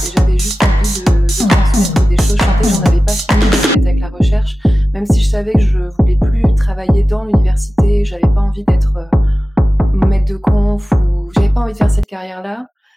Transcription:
0.06 closed hi-hat medium
0.17 kick loud
0.17 closed hi-hat medium
0.39 open hi-hat loud
0.51 closed hi-hat medium
0.62 kick loud
0.62 clap loud
0.62 closed hi-hat medium
0.84 open hi-hat medium
0.95 closed hi-hat medium
1.06 kick loud
1.06 closed hi-hat medium
1.29 open hi-hat loud
1.40 closed hi-hat medium
1.40 mid tom medium
1.51 kick loud
1.51 clap loud
1.51 closed hi-hat medium
1.74 open hi-hat medium
1.74 mid tom medium
1.85 closed hi-hat medium
1.96 kick loud
1.96 closed hi-hat medium
2.19 kick medium
2.19 open hi-hat loud
2.30 closed hi-hat medium
2.41 kick loud
2.41 clap loud
2.41 closed hi-hat medium
2.41 mid tom medium
2.63 open hi-hat medium
2.63 mid tom medium
2.74 closed hi-hat medium
2.86 kick loud
2.86 closed hi-hat medium
3.08 open hi-hat loud
3.19 closed hi-hat medium
3.30 kick loud
3.30 clap loud
3.30 closed hi-hat medium
3.42 snare medium
3.42 mid tom medium
3.53 snare medium
3.53 open hi-hat medium
3.64 snare medium
3.64 closed hi-hat medium
3.75 kick loud
4.20 kick loud
4.65 kick loud
5.10 kick loud
5.54 kick loud
5.99 kick loud
6.22 kick medium
6.44 kick loud
6.89 kick loud
7.33 kick loud
7.78 kick loud
8.23 kick loud
8.68 kick loud
9.13 kick loud
9.57 kick loud
9.80 kick medium
10.02 kick loud
10.47 kick loud
10.92 kick loud
11.36 kick loud
11.81 kick loud

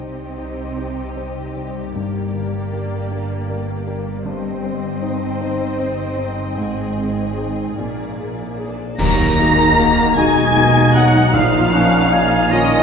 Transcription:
0.00 1.91 C2 soft
0.00 1.91 C3 soft
0.00 1.98 C3 soft
0.00 0.34 G3 soft
0.00 1.43 G3 soft
0.00 1.91 C4 soft
0.00 1.98 C4 soft
0.00 0.37 D#4 soft
0.00 0.76 G4 soft
0.00 4.21 G4 soft
0.00 0.19 C5 soft
0.00 0.34 C5 soft
0.00 1.91 D#5 soft
0.38 0.73 D#4 soft
0.38 1.16 D#4 soft
0.38 0.74 C5 soft
0.77 1.13 D#4 soft
0.77 4.67 G4 soft
0.77 1.14 C5 soft
1.17 1.52 G3 soft
1.17 1.98 D#4 soft
1.17 1.52 C5 soft
1.56 4.61 G3 soft
1.56 1.91 D#4 soft
1.56 1.92 C5 soft
1.94 6.57 G1 medium
1.94 6.57 G2 soft
1.94 4.23 G2 soft
1.94 4.21 G2 soft
1.94 4.24 A#3 soft
1.94 4.25 D5 soft
2.33 4.28 D3 soft
2.33 2.68 G3 soft
2.33 2.69 A#4 soft
2.72 3.47 D4 soft
2.72 3.07 D4 soft
2.72 3.07 A#4 soft
3.10 3.45 D4 soft
3.10 4.28 A#4 soft
3.10 3.45 A#4 soft
3.48 3.83 G3 soft
3.48 4.28 D4 soft
3.48 3.83 A#4 soft
3.86 4.27 A#3 soft
3.86 4.21 D4 soft
3.86 4.21 A#4 soft
4.24 6.61 G2 medium
4.24 6.54 G2 medium
4.24 7.78 C4 medium
4.24 6.57 C5 medium
4.24 7.77 D#5 medium
4.62 6.60 G3 soft
4.62 4.98 C4 soft
4.62 4.98 C5 soft
5.01 5.78 D#4 soft
5.01 5.37 D#4 soft
5.01 5.37 C5 soft
5.40 5.75 D#4 soft
5.40 7.81 C5 soft
5.40 5.76 C5 soft
5.79 6.14 C4 soft
5.79 7.36 D#4 soft
5.79 6.14 C5 soft
6.18 6.96 C4 soft
6.18 6.54 D#4 soft
6.18 6.54 C5 soft
6.57 7.77 G#1 medium
6.57 7.77 G#2 medium
6.57 7.81 G#2 soft
6.57 7.74 G#2 medium
6.57 8.75 G#4 soft
6.97 7.80 C4 soft
6.97 7.34 C4 soft
6.97 7.34 G#4 soft
7.37 7.81 D#4 soft
7.37 7.74 D#4 soft
7.37 7.74 G#4 soft
7.37 8.58 G#4 soft
7.77 8.77 A#1 soft
7.77 8.76 A#2 soft
7.77 9.02 A#2 soft
7.77 8.96 A#2 soft
7.77 8.77 A#3 soft
7.77 8.76 D5 soft
8.18 11.73 A#3 soft
8.18 8.55 A#3 soft
8.18 8.56 G#4 soft
8.59 9.02 D4 soft
8.59 8.95 D4 soft
8.59 9.02 G#4 soft
8.59 8.96 G#4 soft
8.98 9.37 D#2 medium
8.98 10.14 D#2 medium
8.98 10.13 D#3 medium
8.98 11.38 D#3 medium
8.98 9.36 F#3 medium
8.98 10.13 A#3 loud
8.98 10.13 D#4 medium
8.98 10.13 A#5 medium
8.98 10.14 A#5 medium
8.98 10.13 A#6 medium
8.98 concert bass drum medium
8.98 crash medium
9.39 9.78 G#3 medium
9.39 9.75 A#3 soft
9.39 11.38 D#4 medium
9.39 9.75 D#4 medium
9.39 9.75 F#4 soft
9.78 10.13 A#3 soft
9.78 10.17 A#3 medium
9.78 10.14 D#4 soft
9.78 10.95 F#4 medium
9.78 10.14 F#4 medium
10.17 11.34 B1 medium
10.17 11.34 B2 medium
10.17 10.95 G#3 medium
10.17 10.53 A#3 medium
10.17 12.11 D#4 medium
10.17 10.53 D#4 medium
10.17 10.53 F#4 medium
10.17 11.37 D#5 medium
10.17 11.36 D#5 medium
10.17 10.95 G#5 medium
10.17 10.96 G#5 medium
10.17 10.94 G#6 loud
10.57 10.92 A#3 soft
10.57 10.92 D#4 medium
10.57 10.92 F#4 medium
10.57 12.50 A#4 medium
10.95 11.34 F#3 medium
10.95 11.30 A#3 soft
10.95 11.30 D#4 medium
10.95 11.31 F#4 medium
10.95 11.38 F#4 medium
10.95 11.34 F#5 medium
10.95 11.35 F#6 medium
11.33 11.72 A#1 medium
11.33 12.83 A#1 medium
11.33 12.47 A#2 medium
11.33 12.83 A#2 medium
11.33 12.49 F3 loud
11.33 11.74 F4 medium
11.33 12.49 F5 medium
11.33 12.50 F5 medium
11.33 11.76 F5 medium
11.33 12.52 F6 medium
11.73 12.09 F3 medium
11.73 12.09 A#3 soft
11.73 12.83 A#3 medium
11.73 12.12 C#4 medium
11.73 12.09 C#4 medium
11.73 12.15 F#5 medium
12.12 12.48 A#3 soft
12.12 12.83 C#4 medium
12.12 12.48 C#4 soft
12.12 12.51 D#4 medium
12.12 12.49 F4 medium
12.12 12.52 G#5 medium
12.51 12.83 D#3 medium
12.51 12.83 A#3 medium
12.51 12.83 C#4 medium
12.51 12.83 F4 medium
12.51 12.83 D#5 medium
12.51 12.83 A#5 loud
12.51 12.83 D#6 loud

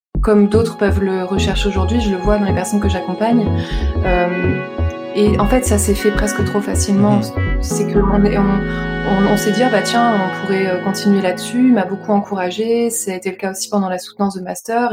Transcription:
0.15 0.24 F#1 medium
0.15 4.01 A3 medium
0.15 4.01 E4 medium
0.15 7.94 F#4 medium
0.15 4.01 G#4 medium
0.15 2.08 B4 medium
0.37 5.22 G#5 medium
0.53 0.60 F#2 medium
0.53 0.67 E3 medium
0.53 0.68 A3 medium
0.53 0.68 B3 medium
0.53 0.68 G#4 medium
0.73 7.96 C#5 medium
0.88 0.98 E2 loud
1.36 1.46 E2 medium
1.36 1.48 E3 medium
1.36 1.48 A3 medium
1.36 1.48 B3 medium
1.36 1.49 G#4 loud
1.51 1.66 F#1 medium
1.76 2.02 E2 medium
2.00 2.07 F#1 loud
2.10 7.91 C#5 medium
2.25 2.31 F#1 medium
2.49 2.55 F#2 medium
2.49 2.57 E3 medium
2.49 2.57 A3 medium
2.49 2.57 B3 medium
2.49 2.57 G#4 medium
2.83 2.93 E2 loud
3.32 3.44 E3 medium
3.32 3.44 A3 medium
3.32 3.45 B3 medium
3.32 3.45 G#4 medium
3.46 3.61 F#2 medium
3.46 3.60 E3 medium
3.46 3.60 A3 medium
3.46 3.60 B3 medium
3.46 3.61 B4 medium
3.71 3.77 F#1 medium
3.81 3.90 C#2 medium
3.95 4.02 E2 medium
4.05 4.15 F#1 loud
4.05 7.95 B3 medium
4.05 7.92 B3 medium
4.05 7.92 C#4 medium
4.05 7.92 F#4 medium
4.05 4.23 B4 loud
4.29 4.65 B4 medium
4.44 4.51 F#2 medium
4.44 4.58 C#3 medium
4.44 4.58 F#3 medium
4.44 4.58 B3 medium
4.44 4.58 F#4 medium
4.78 4.88 E2 loud
5.27 5.37 E2 medium
5.27 5.38 C#3 medium
5.27 5.39 F#3 medium
5.27 5.39 B3 medium
5.27 5.39 F#4 loud
5.42 5.56 F#1 medium
5.42 5.57 C#5 medium
5.66 5.92 E2 medium
5.90 5.97 F#1 loud
6.00 6.19 F#4 loud
6.15 6.21 F#1 medium
6.25 6.60 F#4 medium
6.39 6.46 F#2 medium
6.39 6.47 C#3 medium
6.39 6.47 F#3 medium
6.39 6.47 B3 medium
6.39 6.47 F#4 medium
6.73 6.83 E2 loud
7.37 7.46 F#2 medium
7.37 7.52 E4 medium
7.47 7.63 F#1 loud
7.61 7.68 E2 medium
7.71 7.93 E3 medium
7.71 7.94 A3 medium
7.71 7.95 B3 medium
7.71 7.95 G#4 medium
7.94 9.38 F#1 loud
7.94 12.20 E3 medium
7.94 12.21 A3 medium
7.94 12.22 A3 medium
7.94 12.22 B3 medium
7.94 12.22 E4 medium
7.94 12.22 F#4 loud
7.94 12.22 F#4 medium
7.94 12.22 G#4 medium
7.94 12.22 B4 medium
8.04 12.30 C#5 medium
8.12 12.38 G#5 medium

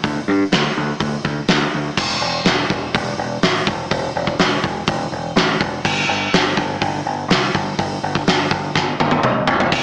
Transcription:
0.04 0.19 D2 medium
0.04 kick loud
0.04 open hi-hat medium
0.28 0.43 G2 loud
0.52 0.67 D2 medium
0.52 snare loud
0.52 open hi-hat medium
0.77 0.92 D2 loud
1.00 1.15 D2 medium
1.00 kick loud
1.00 open hi-hat medium
1.25 1.39 D2 loud
1.25 kick medium
1.48 1.64 D2 medium
1.48 snare loud
1.48 open hi-hat medium
1.75 1.89 D2 medium
1.97 2.16 E1 loud
1.97 kick loud
1.97 crash loud
2.21 2.40 E1 medium
2.45 2.64 E1 medium
2.45 snare loud
2.45 open hi-hat medium
2.70 2.88 E1 medium
2.70 kick medium
2.95 3.13 E1 medium
2.95 kick loud
2.95 open hi-hat medium
3.18 3.37 E1 medium
3.43 3.61 A1 loud
3.43 snare loud
3.43 open hi-hat medium
3.67 3.85 E1 medium
3.67 kick loud
3.91 4.09 E1 loud
3.91 kick loud
3.91 open hi-hat medium
4.16 4.34 E1 loud
4.27 kick medium
4.39 4.58 E1 loud
4.39 snare loud
4.39 open hi-hat medium
4.64 4.82 E1 medium
4.64 kick medium
4.87 5.06 E1 medium
4.87 kick loud
4.87 open hi-hat medium
5.12 5.31 E1 loud
5.36 5.54 A1 loud
5.36 snare loud
5.36 open hi-hat medium
5.61 5.79 E1 medium
5.61 kick loud
5.85 6.03 G1 loud
5.85 kick loud
5.85 crash loud
6.09 6.27 G1 loud
6.33 6.52 G1 medium
6.33 snare loud
6.33 open hi-hat medium
6.57 6.75 G1 loud
6.57 kick medium
6.81 7.00 G1 loud
6.81 kick loud
6.81 open hi-hat medium
7.06 7.24 G1 loud
7.28 7.47 C2 medium
7.28 snare loud
7.28 open hi-hat medium
7.55 7.73 G1 medium
7.55 kick medium
7.79 7.97 G1 loud
7.79 kick loud
7.79 open hi-hat medium
8.04 8.22 G1 loud
8.15 kick medium
8.27 8.46 G1 loud
8.27 snare loud
8.27 open hi-hat medium
8.51 8.69 G1 medium
8.51 kick medium
8.75 8.94 G1 medium
8.75 kick loud
8.75 snare medium
9.00 9.18 G1 loud
9.00 high tom medium
9.11 high tom medium
9.23 9.42 C2 medium
9.23 mid tom loud
9.47 9.67 G1 medium
9.47 floor tom loud
9.60 floor tom loud
9.72 9.83 E1 medium
9.72 kick loud
9.72 crash loud

